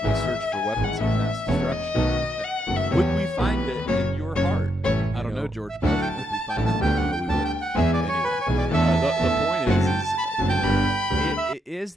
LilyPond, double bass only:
\new Staff \with { instrumentName = "Double bass" } { \clef bass \time 4/4 \key a \mixolydian \tempo 4 = 125 gis,,8 r4 gis,,8 a,,8 r8 e,,8 r8 | b,,8 r4 fis,,8 e,8 r8 b,,8 r8 | fis,,8 r8 fis,,8 r8 a,,8 r4. | \key d \major d,8 r4 a,,8 d,8 r8 d,8 r8 |
e,8 r4 b,,8 e,8 r8 e,8 r8 | fis,,8 r4 fis,,8 g,,8 r8 d,8 r8 | }